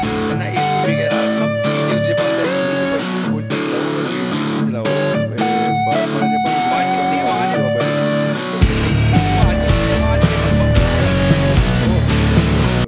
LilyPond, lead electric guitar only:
\new Staff \with { instrumentName = "Lead electric guitar" } { \time 4/4 \key d \major \tempo 4 = 112 r4 fis''8 d''2 d''8~ | d''8 cis''4 r2 r8 | r4 cis''8 d''8 fis''4 e''8 fis''8~ | fis''2 d''8 d''4 r8 |
r4 fis''8 d''2 d''8~ | d''8 cis''4 r2 r8 | }